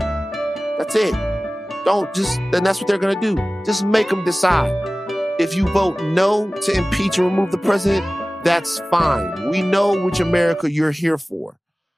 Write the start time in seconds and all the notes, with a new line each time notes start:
0.00 D2 D4 E4 A4 D5 E5
0.32 D4 E4 D5
0.55 D4 E4 A4 D5
0.87 D4 E4 C#5 D5
1.11 A1 D4 E4 A4 D5
1.44 D4 E4 D5
1.68 D4 E4 A4 C#5 D5
2.01 D4 E4 D5
2.22 B1 D4 F#4 A4 B4
2.57 D4 F#4 A4
2.80 D4 F#4 A4 B4
3.14 D4 F#4 A4
3.36 F#2 D4 F#4 A4 B4
3.68 D4 F#4 A4
3.92 D4 F#4 A4 B4
3.98 C#5
4.26 D4 F#4 A4
4.49 B1 D4 G4 B4 D5
4.53 D5
4.82 D4 G4 D5
4.86 E5
5.07 D4 G4 B4 D5
5.40 D4 G4 D5
5.62 D2 D4 G4 B4 D5
5.66 C#5
5.96 D4 G4 B4 D5
6.18 D4 G4 B4 D5
6.52 D4 G4 D5
6.74 A1 C#4 E4 A4 C#5
6.78 C#5
7.08 C#4 E4 C#5
7.13 B4
7.31 C#4 E4 A4 C#5
7.65 C#4 E4 A4 C#5
7.86 E2 C#4 E4 A4 C#5
7.91 C#5
8.20 C#4 E4 C#5
8.43 C#4 E4 A4 C#5
8.47 A4
8.77 C#4 E4 C#5
8.99 D2 D4 F#4 A4 D5
9.04 E5
9.32 D4 F#4 D5
9.36 D5
9.55 D4 F#4 A4 D5
9.61 D5
9.88 D4 F#4 D5
9.93 C#5
10.11 A1 D4 F#4 A4 D5
10.16 D5
10.44 D4 F#4 D5